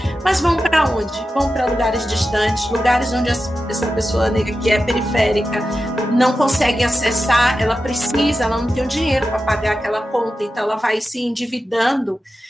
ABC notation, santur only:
X:1
M:4/4
L:1/16
Q:"Swing 16ths" 1/4=111
K:C#m
V:1 name="Santur"
G, E C B E G, B, D E B, C C G G D C | C B E G, B, D E B, G, E C B E G, B, D | E B, G, E C B E G, B, D E B, G, E C B | E G, B, D E B, G, E C B E G, B, D E B, |
G, E C B E G, B, D z8 |]